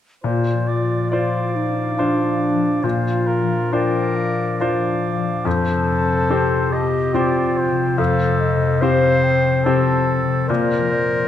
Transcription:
0.24 2.82 A#2 soft
0.24 1.09 A#2 soft
0.24 1.57 F4 soft
0.24 0.69 C5 soft
0.24 1.14 D5 soft
0.53 1.97 F3 soft
0.67 1.09 D5 soft
0.83 4.73 D5 soft
1.10 1.95 F4 soft
1.10 1.95 C5 soft
1.10 2.84 D5 soft
1.10 1.94 D5 soft
1.10 2.82 F5 soft
1.41 4.00 C5 soft
1.56 2.00 D#4 soft
1.69 2.25 D4 soft
1.98 2.54 F3 soft
1.98 2.80 D4 soft
1.98 2.83 D4 medium
1.98 2.80 F4 soft
1.98 2.80 C5 soft
2.55 3.41 F3 soft
2.83 5.49 A#2 soft
2.83 3.70 A#2 soft
2.83 3.75 F4 medium
2.83 3.28 C5 soft
2.83 3.70 F5 soft
3.27 3.74 A#4 soft
3.42 4.58 F3 soft
3.73 4.56 D4 soft
3.73 7.63 F4 soft
3.73 4.56 F4 soft
3.73 5.03 A#4 medium
3.73 4.56 C5 soft
3.73 4.59 D5 soft
3.73 4.17 G5 soft
4.01 6.57 C5 soft
4.15 4.58 F5 soft
4.31 4.87 D4 soft
4.59 5.15 F3 soft
4.59 5.42 D4 soft
4.59 5.42 F4 soft
4.59 5.42 C5 soft
4.59 5.48 D5 soft
4.59 5.46 F5 soft
4.88 5.49 D4 soft
5.16 9.06 F3 soft
5.45 6.28 F2 soft
5.45 7.97 F2 soft
5.45 6.73 A4 medium
5.45 6.30 C5 soft
5.45 6.86 A5 soft
5.73 7.13 C3 soft
6.02 6.85 C4 soft
6.29 7.10 C4 soft
6.29 8.83 G4 soft
6.29 7.10 G4 soft
6.29 6.74 C5 soft
6.29 7.10 C5 soft
6.58 9.10 C5 soft
6.71 7.15 G4 medium
6.71 7.17 D#5 soft
6.86 7.41 C4 soft
7.13 7.70 C3 soft
7.13 7.95 C4 soft
7.13 7.98 F4 medium
7.13 7.95 G4 soft
7.13 7.95 C5 soft
7.13 7.59 D5 soft
7.13 7.99 G5 soft
7.42 8.25 C4 soft
7.57 9.39 C5 soft
7.71 8.54 C3 soft
7.97 8.79 F2 soft
7.97 10.52 F2 soft
7.97 8.83 A4 medium
7.97 8.39 F5 soft
8.39 8.84 D#5 soft
8.55 9.65 C3 soft
8.81 9.61 C4 soft
8.81 9.62 G4 soft
8.81 10.06 C5 medium
8.81 9.62 C5 soft
8.81 9.25 F5 soft
9.11 11.28 C5 soft
9.24 9.66 G5 soft
9.39 9.93 C4 soft
9.64 10.21 C3 soft
9.64 10.45 C4 soft
9.64 10.46 G4 soft
9.64 10.45 A4 soft
9.64 10.46 C5 soft
9.64 10.21 A5 soft
9.95 11.28 C4 soft
10.22 10.53 C3 soft
10.47 11.28 A#2 soft
10.47 11.28 A#4 medium
10.47 10.89 C5 soft
10.47 10.90 D5 soft
10.78 11.28 F3 soft
10.90 11.28 C5 soft
10.90 11.28 D5 soft
11.07 11.28 D5 soft

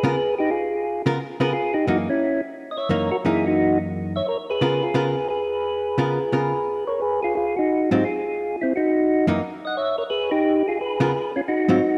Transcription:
0.00 0.14 C#3 medium
0.00 0.14 B3 medium
0.00 0.35 G#4 medium
0.00 0.35 B4 medium
0.05 0.15 F4 medium
0.05 0.15 A#4 medium
0.39 0.50 D#4 medium
0.39 0.51 G4 medium
0.50 1.02 F4 medium
0.50 1.02 G#4 medium
1.06 1.17 C#3 medium
1.06 1.17 B3 medium
1.06 1.17 F4 medium
1.06 1.17 A#4 medium
1.40 1.51 C#3 medium
1.40 1.52 B3 medium
1.40 1.52 F4 medium
1.40 1.51 G#4 medium
1.40 1.52 A#4 medium
1.40 1.53 B4 medium
1.52 1.73 F4 medium
1.52 1.75 G#4 medium
1.74 1.86 D#4 medium
1.74 1.87 G4 medium
1.87 2.07 F#2 medium
1.87 2.07 E3 medium
1.87 2.07 A#3 medium
1.87 2.07 D#4 medium
1.87 1.98 D#4 medium
1.87 1.97 F#4 medium
2.10 2.41 C#4 medium
2.10 2.41 E4 medium
2.71 2.77 D#5 medium
2.77 2.89 C#5 medium
2.77 2.90 E5 medium
2.89 3.09 F#2 medium
2.89 3.09 E3 medium
2.89 3.10 A#3 medium
2.89 3.10 D#4 medium
2.89 3.10 A#4 medium
2.89 3.10 C#5 medium
3.11 3.17 F#4 medium
3.11 3.17 A#4 medium
3.25 4.20 F#2 medium
3.25 4.20 E3 medium
3.25 4.20 A#3 medium
3.25 4.20 D#4 medium
3.25 3.45 E4 medium
3.25 3.45 G#4 medium
3.47 3.79 D#4 medium
3.47 3.78 F#4 medium
4.16 4.26 C#5 medium
4.16 4.27 E5 medium
4.27 4.38 A#4 medium
4.27 4.37 C#5 medium
4.50 4.81 G#4 medium
4.50 4.84 B4 medium
4.61 4.81 C#3 medium
4.61 4.81 B3 medium
4.61 4.81 F4 medium
4.61 4.81 A#4 medium
4.83 4.95 F4 medium
4.83 4.95 G#4 medium
4.94 5.14 C#3 medium
4.94 5.15 B3 medium
4.94 5.15 F4 medium
4.94 5.28 G#4 medium
4.94 5.15 A#4 medium
4.94 5.27 B4 medium
5.29 6.85 G#4 medium
5.29 6.93 B4 medium
5.98 6.17 C#3 medium
5.98 6.18 B3 medium
5.98 6.18 F4 medium
5.98 6.18 A#4 medium
6.32 6.52 C#3 medium
6.32 6.52 B3 medium
6.32 6.52 F4 medium
6.32 6.53 A#4 medium
6.87 7.00 A#4 medium
6.87 7.01 C#5 medium
7.00 7.21 G#4 medium
7.00 7.20 B4 medium
7.23 7.35 F4 medium
7.23 7.34 G#4 medium
7.35 7.56 F4 medium
7.35 7.55 G#4 medium
7.57 7.90 D#4 medium
7.57 7.92 F#4 medium
7.91 8.03 G#2 medium
7.91 8.03 F#3 medium
7.91 8.03 C4 medium
7.91 8.04 D#4 medium
7.91 8.03 F4 medium
7.91 8.03 G4 medium
8.04 8.56 F4 medium
8.04 8.56 G#4 medium
8.61 8.73 C4 medium
8.61 8.73 E4 medium
8.76 9.27 D#4 medium
8.76 9.26 F#4 medium
9.27 9.39 F#2 medium
9.27 9.39 E3 medium
9.27 9.40 A#3 medium
9.27 9.40 D#4 medium
9.65 9.75 D#5 medium
9.65 9.78 F#5 medium
9.77 9.96 C#5 medium
9.77 9.97 E5 medium
9.98 10.03 A#4 medium
9.98 10.04 C#5 medium
10.10 10.30 G#4 medium
10.10 10.32 B4 medium
10.31 10.63 D#4 medium
10.31 10.66 G4 medium
10.68 10.79 F4 medium
10.68 10.79 G#4 medium
10.81 11.31 G#4 medium
10.81 11.31 B4 medium
11.00 11.11 C#3 medium
11.00 11.11 B3 medium
11.00 11.11 F4 medium
11.00 11.11 A#4 medium
11.36 11.41 C#4 medium
11.36 11.42 F4 medium
11.48 11.97 D#4 medium
11.48 11.97 F#4 medium
11.68 11.79 G#2 medium
11.68 11.80 F#3 medium
11.68 11.80 C4 medium
11.68 11.80 F4 medium

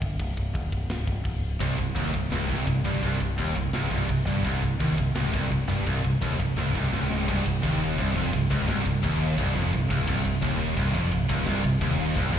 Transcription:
0.02 0.18 G1 medium
0.02 kick loud
0.20 0.36 C1 loud
0.20 kick loud
0.20 china medium
0.37 0.54 C1 medium
0.37 kick medium
0.55 0.71 D#1 medium
0.55 kick loud
0.55 china medium
0.72 0.89 C1 medium
0.72 kick loud
0.90 1.06 C#1 medium
0.90 snare loud
0.90 china medium
1.07 1.24 C1 medium
1.07 kick loud
1.25 1.58 C#1 medium
1.25 kick medium
1.25 china medium
1.60 1.77 C1 loud
1.60 1.77 C2 medium
1.60 kick medium
1.60 china medium
1.78 1.95 C1 medium
1.78 1.93 C2 medium
1.78 kick medium
1.96 2.13 D#1 medium
1.96 2.13 D#2 loud
1.96 kick loud
1.96 china medium
2.14 2.30 C1 medium
2.14 2.28 C2 medium
2.14 kick medium
2.32 2.48 C#1 medium
2.32 2.49 C#2 medium
2.32 snare loud
2.32 china medium
2.49 2.66 C1 medium
2.49 2.66 C2 loud
2.49 kick loud
2.67 2.84 C1 medium
2.67 2.82 C2 medium
2.67 kick medium
2.67 china medium
2.84 3.02 G1 medium
2.84 3.02 G2 loud
2.84 kick loud
3.03 3.19 C1 medium
3.03 3.19 C2 loud
3.03 kick loud
3.03 china medium
3.20 3.37 C1 medium
3.20 3.35 C2 medium
3.20 kick medium
3.38 3.55 D#1 medium
3.38 3.55 D#2 loud
3.38 kick loud
3.38 china medium
3.56 3.72 C1 medium
3.56 3.70 C2 medium
3.56 kick medium
3.73 3.90 C#1 medium
3.73 3.91 C#2 loud
3.73 snare loud
3.73 china medium
3.91 4.08 C1 medium
3.91 4.08 C2 medium
3.91 kick loud
4.09 4.26 C1 medium
4.09 4.23 C2 medium
4.09 kick medium
4.09 china medium
4.27 4.43 G1 medium
4.27 4.44 G2 loud
4.27 kick medium
4.45 4.61 C1 loud
4.45 4.62 C2 medium
4.45 kick loud
4.45 china medium
4.62 4.79 C1 medium
4.62 4.77 C2 medium
4.62 kick medium
4.80 4.97 D#1 medium
4.80 4.97 D#2 loud
4.80 kick loud
4.80 china medium
4.98 5.14 C1 medium
4.98 5.12 C2 medium
4.98 kick loud
5.15 5.32 C#1 medium
5.15 5.33 C#2 medium
5.15 snare loud
5.15 china medium
5.33 5.50 C1 medium
5.33 5.50 C2 loud
5.33 kick loud
5.51 5.68 C1 medium
5.51 5.65 C2 medium
5.51 kick medium
5.51 china medium
5.69 5.85 G1 medium
5.69 5.86 G2 loud
5.69 kick loud
5.86 6.03 C1 medium
5.86 6.03 C2 medium
5.86 kick medium
5.86 china medium
6.04 6.21 C1 medium
6.04 6.18 C2 medium
6.04 kick medium
6.21 6.38 D#1 medium
6.21 6.39 D#2 loud
6.21 kick loud
6.21 china medium
6.39 6.56 C1 medium
6.39 6.53 C2 medium
6.39 kick loud
6.56 6.73 C#1 medium
6.56 6.74 C#2 loud
6.56 snare medium
6.74 6.91 C1 medium
6.74 6.92 C2 medium
6.74 kick loud
6.92 7.25 C#1 medium
6.92 7.27 C#2 medium
6.92 snare medium
7.10 snare medium
7.28 7.44 C1 loud
7.28 7.44 C2 loud
7.28 kick loud
7.28 crash loud
7.28 china medium
7.45 7.62 C1 medium
7.45 7.59 C2 medium
7.45 kick medium
7.63 7.96 D#1 medium
7.63 7.97 D#2 loud
7.63 kick loud
7.63 china medium
7.98 8.15 C1 medium
7.98 8.15 C2 loud
7.98 kick loud
7.98 china medium
8.16 8.32 F1 medium
8.16 8.32 F2 loud
8.16 kick loud
8.33 8.49 C1 medium
8.33 8.47 C2 medium
8.33 kick medium
8.33 china medium
8.50 8.67 C#1 medium
8.50 8.67 C#2 loud
8.50 kick loud
8.67 8.84 C1 loud
8.67 8.83 C2 loud
8.67 kick loud
8.67 snare loud
8.67 china medium
8.85 9.02 C1 medium
8.85 8.99 C2 medium
8.85 kick medium
9.03 9.36 D#1 loud
9.03 9.37 D#2 loud
9.03 kick loud
9.03 china medium
9.38 9.54 C1 medium
9.38 9.55 C2 loud
9.38 kick loud
9.38 china medium
9.55 9.72 F1 loud
9.55 9.72 F2 loud
9.55 kick loud
9.73 9.89 C1 medium
9.73 9.87 C2 medium
9.73 kick loud
9.73 china medium
9.90 10.06 C#1 medium
9.90 10.07 C#2 loud
9.90 kick loud
10.07 10.24 C1 loud
10.07 10.24 C2 loud
10.07 kick loud
10.07 china medium
10.07 crash loud
10.25 10.41 C1 medium
10.25 10.39 C2 medium
10.25 kick medium
10.42 10.75 D#1 medium
10.42 10.77 D#2 loud
10.42 kick loud
10.42 china medium
10.77 10.93 C1 loud
10.77 10.94 C2 loud
10.77 kick loud
10.77 china medium
10.95 11.11 F1 medium
10.95 11.11 F2 loud
10.95 kick loud
11.12 11.28 C1 medium
11.12 11.26 C2 medium
11.12 kick medium
11.12 china medium
11.29 11.45 C#1 medium
11.29 11.46 C#2 loud
11.29 kick loud
11.46 11.63 C1 loud
11.46 11.63 C2 loud
11.46 kick medium
11.46 snare loud
11.46 china medium
11.64 11.80 C1 medium
11.64 11.78 C2 medium
11.64 kick medium
11.81 12.13 D#1 medium
11.81 12.15 D#2 loud
11.81 kick loud
11.81 china medium
12.16 12.32 C1 medium
12.16 12.33 C2 loud
12.16 kick loud
12.16 china medium
12.33 12.39 F1 medium
12.33 12.39 F2 loud
12.33 kick loud

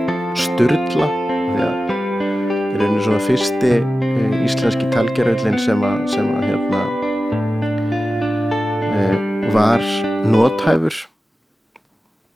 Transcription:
0.00 0.15 C4 medium
0.00 0.15 E4 soft
0.08 1.89 F3 medium
0.08 0.98 A4 medium
0.39 1.28 C4 medium
0.69 1.58 F4 medium
0.99 1.89 A4 medium
1.29 1.95 C4 medium
1.59 1.95 F4 medium
1.89 5.39 G3 medium
1.89 2.79 B4 soft
2.20 3.10 D4 medium
2.50 3.40 G4 medium
2.80 3.77 B4 medium
3.11 3.77 D4 medium
3.41 4.32 G4 medium
3.71 5.52 C3 medium
4.02 4.61 C4 medium
4.32 5.59 E4 medium
4.62 5.21 C4 medium
4.93 5.59 C5 medium
5.23 5.58 C4 medium
5.53 7.32 B3 medium
5.83 6.42 D4 medium
6.13 7.38 G4 medium
6.42 7.02 D4 medium
6.73 7.38 B4 medium
7.03 7.62 D4 medium
7.32 9.13 A2 medium
7.62 8.21 D4 medium
7.92 9.19 F4 medium
8.22 8.82 D4 medium
8.51 9.18 A4 medium
8.82 9.42 D4 soft
9.12 10.76 G3 medium
9.43 10.04 D4 medium
9.73 10.76 G4 medium
10.04 10.63 D4 medium
10.34 10.76 B4 medium
10.64 10.76 D4 medium

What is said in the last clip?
Sturla af því að það er einnig svona fyrsti e, íslenski talgerðlinn sem að, sem að hérna var nóthæfur